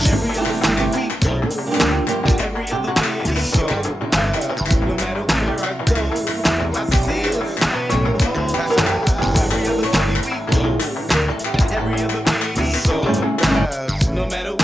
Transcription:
Already playing: E4 A4
0.00 D4
0.13 C3 E3 A3 C4 E4, muted nylon-string guitar stroke, clap
0.29 A3 C4 E4
0.36 E3 A3 E4 G4
0.41 E3 A3 E4 G4
0.45 C3 E3 A3 C4 E4 G4, clap
0.61 A3 E4 G4, clap
0.78 C3 E3 A3 E4 G4, muted nylon-string guitar stroke, clap
0.93 A3 C4 E4 G4, clap
1.10 muted nylon-string guitar stroke, clap
1.26 A3 C4 E4, clap
1.42 G2 D3 F3 A#3 D4 G4, muted nylon-string guitar stroke
1.59 F3 A#3 D4 G4
1.66 D3 F3 A#3 D4 G4
1.70 D3 F3 A#3 D4 G4, clap
1.75 G2 D3 F3 A#3 D4 G4
1.91 F3 A#3 D4 G4
2.07 G2 D3 F3 A#3 D4 G4, muted nylon-string guitar stroke, clap
2.23 F3 A#3 D4 G4, clap
2.39 muted nylon-string guitar stroke, clap
2.55 F3 A#3 D4 G4, clap
2.72 C3 G4, muted nylon-string guitar stroke, clap
2.88 F#4
2.95 E3 G3 C4 E4
2.99 E3 G3 C4 E4
3.04 C3 E3 G3 C4 E4 G4, clap
3.20 E3 G3 C4 E4, clap
3.36 C3 E3 G3 C4 E4 B4, clap
3.53 A4, clap
3.68 G2 G4, muted nylon-string guitar stroke, clap
3.85 F#4, clap
4.01 C3 E4, muted nylon-string guitar stroke
4.18 A4
4.25 E3 G3 C4 E4
4.29 E3 G3 C4 E4
4.34 C3 E3 G3 C4 E4 G4, clap
4.50 E3 G3 C4 E4, clap
4.66 C3 E3 G3 C4 E4, clap
4.82 C4, clap
4.99 G2, muted nylon-string guitar stroke, clap
5.15 clap
5.31 C3 E3 G3 C4 E4 A4
5.47 G3 C4 E4 G4
5.63 F#4, muted nylon-string guitar stroke, clap
5.79 E3 G3 C4 E4, clap
5.95 C3 E3 G3 C4 E4, clap
6.11 G3 C4 E4 G4, clap
6.20 F#4
6.27 G2 E4, muted nylon-string guitar stroke, clap
6.44 G3 C4 E4 F#4, clap
6.59 C3 E3 G3 C4 E4
6.76 G3 C4 E4
6.92 G4, muted nylon-string guitar stroke, clap
7.08 E3 G3 C4 E4 B4, clap
7.24 C3 E3 G3 C4 E4 C5, clap
7.40 G3 C4 E4
7.57 C3, muted nylon-string guitar stroke, clap
7.73 B2 G3 C4 E4, clap
7.89 A2 E3 C#4 G4 C#5, muted nylon-string guitar stroke, clap
8.05 G3 C#4 E4 A#4
8.12 E3 G3 C#4 E4
8.17 E3 G3 C#4 E4
8.22 A2 E3 G3 C#4 E4 A4, clap
8.38 E3, clap
8.53 A2 E3 G3 C#4 E4 G4, clap
8.69 A#4, clap
8.78 A4
8.86 E3 G4, muted nylon-string guitar stroke, clap
9.02 G3 C#4 E4 A4, clap
9.19 A2 G4, muted nylon-string guitar stroke
9.35 G3 C#4 E4
9.42 E3 G3 C#4 E4
9.46 E3 G3 C#4 E4
9.51 A2 E3 G3 C#4 E4 A4, clap
9.67 E3 A#4
9.83 A2 E3 G3 C#4 E4 C#5, clap
10.00 G4, clap
10.15 E3, muted nylon-string guitar stroke, clap
10.31 G3 C#4 E4
10.47 A2 E3 G3 C#4 E4 A4, clap
10.64 G3 C#4 E4 F4
10.80 E3 G3 E4 G4, clap
10.96 E3, clap
11.12 A#4, muted nylon-string guitar stroke, clap
11.28 G3 C#4 E4 A4, clap
11.45 E3 G4, clap
11.61 G3 C#4 E4 F4, clap
11.71 G4
11.77 A2 E3 G3 C#4 E4 A4, clap
11.93 G3 C#4 E4 G4
12.10 E3 G3 C#4 E4, clap
12.26 E3, clap
12.41 muted nylon-string guitar stroke, clap
12.58 G3 C#4 E4 G4
12.74 E3, clap
12.90 G3 C#4 E4, clap
13.05 A2 C#3 E3 G3 A3 C#4 E4 A4
13.22 G3 A3 C#4 E4 A4
13.38 E3 G3 A3 C#4 E4 A4, clap
13.45 C#3 G3 A3 C#4 A4
13.50 C#3 G3 A3 C#4 A4
13.54 A2 C#3 G3 A3 C#4 E4 A4

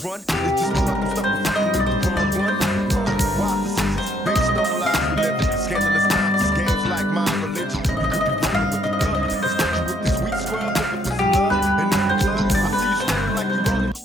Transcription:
0.32 C3 G4
0.63 G3 C4 D#4 A#4
0.71 A#4
0.78 A#4
0.88 A#4
0.95 G3 C4 D#4 A#4
1.02 A#4
1.11 A#4
1.24 G2 C5
1.56 G3 C4 D#4 D#5
1.80 D5
1.86 G3 C4 D#4 C5
2.17 G2 D5
2.39 D5
2.48 G3 A#3 D4 C5
2.75 G3 A#3 D4
3.05 D3 A#4
3.36 G3 A#3 D4
3.65 G3 A#3 D4
3.96 F2 C5
4.25 G#3 C4 F4 D#5
4.36 D#5
4.41 D#5
4.49 D#5
4.54 G#3 C4 F4 D#5
4.65 D#5
4.71 D#5
4.84 C3 F5
5.15 G#3 C4 F4 D#5
5.43 G#3 C4 F4
5.75 G2 D5
6.05 G3 B3 D4 D5
6.13 D5
6.19 D5
6.26 D5
6.34 G3 D5
6.39 B3 D4
6.43 D5
6.52 D5
6.66 D3 B4
6.98 G3 B3 D4
7.29 G3 B3 D4
7.58 C3 C5
7.89 C4 D4 D#4 D#5
7.97 D#5
8.04 D#5
8.12 D#5
8.20 C4 D4 D#4 D#5
8.29 D#5
8.38 D#5
8.51 G2 F5
8.82 C4 D4 D#4 D#5
8.93 D#5
8.99 D#5
9.05 D#5
9.11 C4 D4 D#4 D#5
9.23 D#5
9.28 D#5
9.36 F2 D5
9.43 C5
9.69 G#3 C4 F4 D#5
10.00 G#3 C4 F4
10.31 C3 F5
10.40 F5
10.47 F5
10.53 F5
10.60 G#3 C4 F4 F5
10.68 F5
10.75 F5
10.84 F5
10.91 G#3 C4 F4
11.10 G#4
11.19 G2 G4
11.50 G3 B3 D4 B4
11.79 B2 G3 D4
12.08 D3 C5
12.38 G3 B3 D4
12.55 D5
12.70 G3 B3 D4 B4
13.00 C3 C5
13.13 C5
13.18 C5
13.27 G3 C4 D#4 C5
13.37 C5
13.43 C5
13.50 C5
13.58 G3 C4 D#4 C5
13.64 C5
13.75 C5
13.79 C5
13.88 C5

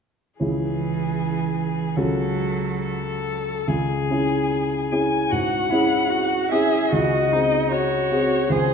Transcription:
0.40 C#2 E3 C#4 E4 G#4
1.96 C#2 F#3 C#4 F#4 A4
2.80 A4
3.68 C#2 G#4
4.10 C#4 E4 G#4
4.92 C#4 E4 G#4 G#5
5.30 G#2 F#4 F#5
5.69 C#4 E4 G#4
6.10 F#4
6.52 C#4 E4 G#4 E5
6.92 C#2 F#4 D#5
7.32 C4 D#4 F#4 G#4
7.71 F#4 C#5
8.11 C4 F#4 G#4
8.50 C#2 G#4 C5

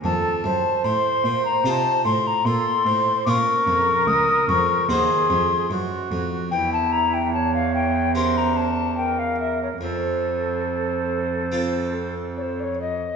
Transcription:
0.04 F2 A4 A5
0.44 F#2 C5
0.84 A2 C6
1.24 A#2
1.45 A#5
1.64 C3 D#4 F4 C5 A#5
1.70 A5
2.05 A2 C6
2.27 A#5
2.45 A#2 A4 C6
2.85 A2 C5
3.26 A#2 C#4 F4 A#4 C#6 D6
3.67 F2
4.07 C#2 D#6
4.48 F2 C#6
4.89 D#2 D#4 F#4 G#4 C5 C6
5.30 F2
5.70 F#2 F#4
6.11 F2
6.51 E2 E4 G5
6.73 A5
6.92 A#5
7.14 G5
7.33 C#5 A5
7.55 F5
7.75 G5
8.15 C#4 G4 A#4 C5 C6
8.37 A#5
8.57 A5
8.97 A#4 G5
9.19 F5
9.40 E5
9.63 C#5
9.81 F2 A4 C5
11.52 C4 F4 A4
12.37 C#5
12.42 C5
12.60 C#5 D5
12.81 D#5

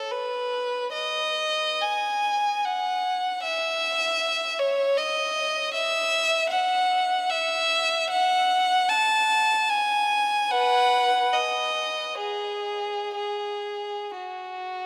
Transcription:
Already playing: A4
0.11 B4
0.92 D#5
1.81 G#5
2.65 F#5
3.42 E5
4.59 C#5
4.98 D#5
5.74 E5
6.49 F#5
7.29 E5
8.10 F#5
8.89 A5
9.70 G#5
10.51 B4 F#5
11.33 D#5
12.19 G#4
13.16 G#4
14.17 F#4

